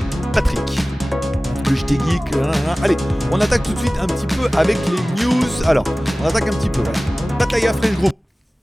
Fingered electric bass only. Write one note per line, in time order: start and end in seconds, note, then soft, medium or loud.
0.12 0.52 C#2 loud
0.56 0.97 C#2 loud
1.00 1.18 C#2 loud
1.22 2.07 C#2 medium
2.11 2.28 C#2 loud
2.32 2.73 C#2 loud
2.77 3.61 C#2 loud
3.65 4.05 C#2 medium
4.09 4.49 C#2 loud
4.53 4.75 C#2 loud
4.75 4.84 G#1 medium
5.41 5.59 G#1 medium
5.64 5.81 C#2 loud
5.85 6.26 C#2 loud
6.30 7.14 C#2 loud
7.18 7.58 C#2 medium
7.62 8.02 C#2 loud
8.06 8.11 C#2 loud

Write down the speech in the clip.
Patrick. Le JT Geek, allez, on attaque tout de suite un petit peu avec les news. Alors, on attaque un petit peu, voilà. Pataya Fresh Group.